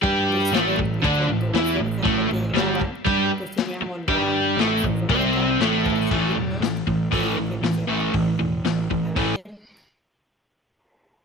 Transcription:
0.02 picked electric bass G2, overdriven electric guitar G3 G4, kick, crash
0.52 picked electric bass A1, overdriven electric guitar A2 A3, snare, crash
0.78 picked electric bass A1, overdriven electric guitar A2, kick
1.03 picked electric bass D2, overdriven electric guitar D3 D4, kick, crash
1.28 picked electric bass A1, overdriven electric guitar A2
1.54 picked electric bass E2, overdriven electric guitar E3 E4, snare, crash
1.79 picked electric bass A1, overdriven electric guitar A2
2.03 picked electric bass A1, overdriven electric guitar A2 A3, kick, crash
2.29 picked electric bass A1, overdriven electric guitar A2
2.54 picked electric bass G1, overdriven electric guitar G2 G3, snare, crash
2.81 muted overdriven electric guitar stroke, muted picked electric bass stroke, kick
3.05 picked electric bass G2, overdriven electric guitar G3 G4, kick, crash
3.57 snare, crash
3.82 muted picked electric bass stroke, muted overdriven electric guitar stroke
4.08 picked electric bass G2, overdriven electric guitar G3 G4, kick, crash
4.57 picked electric bass A1, overdriven electric guitar A2 A3, snare, crash
4.83 picked electric bass A1, overdriven electric guitar A2, kick
5.09 picked electric bass C2, overdriven electric guitar C3 C4, kick, crash
5.60 picked electric bass A1, overdriven electric guitar A2 A3, snare, crash
5.86 kick
6.11 picked electric bass A1, overdriven electric guitar A2 E3 A3, kick, crash
6.35 picked electric bass E1, overdriven electric guitar A2 E3
6.60 picked electric bass A1, overdriven electric guitar A2 E3, snare, open hi-hat
6.87 picked electric bass A1, overdriven electric guitar A2 E3, kick
7.11 picked electric bass A1, overdriven electric guitar A2 E3 A3, kick, open hi-hat
7.37 picked electric bass A1, overdriven electric guitar A2 E3
7.62 picked electric bass A1, overdriven electric guitar A2 E3, snare, open hi-hat
7.87 picked electric bass A1, overdriven electric guitar A2 E3 A3
8.13 picked electric bass A1, overdriven electric guitar A2 E3, kick, open hi-hat
8.39 picked electric bass E1, overdriven electric guitar A2 E3
8.65 picked electric bass A1, overdriven electric guitar A2 E3, snare, open hi-hat
8.91 picked electric bass A1, overdriven electric guitar A2 E3, kick
9.16 picked electric bass A1, overdriven electric guitar A2 E3 A3, kick, open hi-hat

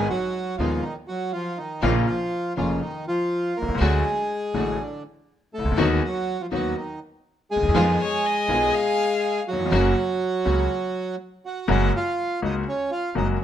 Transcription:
0.10 bandoneon F#3 F#4
0.57 grand piano D#1 D#2 D#3 G#3 B3 G#4, upright bass D#2, bandoneon F3 F4, string section G#3 B3 D#4
0.83 bandoneon D#3 D#4
1.08 bandoneon F#3 F#4
1.33 bandoneon F3 F4
1.57 bandoneon D#3 D#4
1.82 upright bass A#1, grand piano A#1 A#2 C#3 F3 A#3 F4, bandoneon D#3 D#4, string section A#3 C#4 F4
2.06 bandoneon F3 F4
2.56 grand piano F1 F2 C#3 F3 A#3 F4, upright bass F1, bandoneon C#3 C#4, string section A#3 C#4 F4
2.82 bandoneon D#3 D#4
3.07 bandoneon F3 F4
3.57 bandoneon A#3 A#4
3.62 upright bass B1, grand piano B1
3.68 upright bass C2, grand piano C2
3.74 upright bass C#2, grand piano C#2
3.79 upright bass D2, grand piano D2 D3 F#3 A3 F#4, bandoneon G#3 G#4, string section A3 D4 F#4
4.54 upright bass A1, grand piano A1 A2 D3 F#3 A3 F#4, string section A3 D4 F#4
4.81 bandoneon D3 D4
5.54 bandoneon A3 A4
5.58 upright bass C2, grand piano C2
5.65 upright bass C#2, grand piano C#2
5.71 upright bass D2, grand piano D2
5.77 upright bass D#2, grand piano D#2 D#3 F#3 B3 F#4, string section B3 D#4 F#4
5.91 bandoneon G#3 G#4
6.04 bandoneon F#3 F#4
6.41 bandoneon F3 F4
6.51 grand piano D#2 D#3 F#3 B3 F#4, upright bass D#2, bandoneon F#3 F#4, string section B3 D#4 F#4
6.76 bandoneon D#3 D#4
7.51 bandoneon G#3 G#4
7.56 upright bass D2, grand piano D2
7.63 upright bass D#2, grand piano D#2
7.68 upright bass E2, grand piano E2
7.74 upright bass F2, grand piano F2 D#3 F3 G#3 B3 F4, string section G#3 D#4 F4
8.00 violin C#5
8.26 violin D#5
8.48 upright bass B1, grand piano B1 B2 D#3 G#3 B3 F4, string section G#3 D#4 F4
8.74 violin F5
9.48 bandoneon F#3 F#4
9.53 grand piano D#2
9.59 grand piano E2
9.66 grand piano F2
9.72 upright bass F#1, grand piano F#2 C#3 F#3 A#3 F#4, string section A#3 C#4 F#4
10.45 grand piano C#2 C#3 F#3 A#3 F#4, upright bass C#2, string section A#3 C#4 F#4
11.46 bandoneon F#4 F#5
11.68 upright bass F#1, grand piano F#2 C#3 F#3 G#3 A#3 F#4, bandoneon F#4 F#5
11.95 bandoneon F4 F5
12.42 grand piano C#2 C#3 G#3 A#3 F#4, upright bass C#2, bandoneon D#4 D#5
12.68 bandoneon C#4 C#5
12.91 bandoneon F4 F5
13.15 upright bass F#1, grand piano F#2 C#3 F#3 G#3 A#3 F#4, bandoneon D#4 D#5

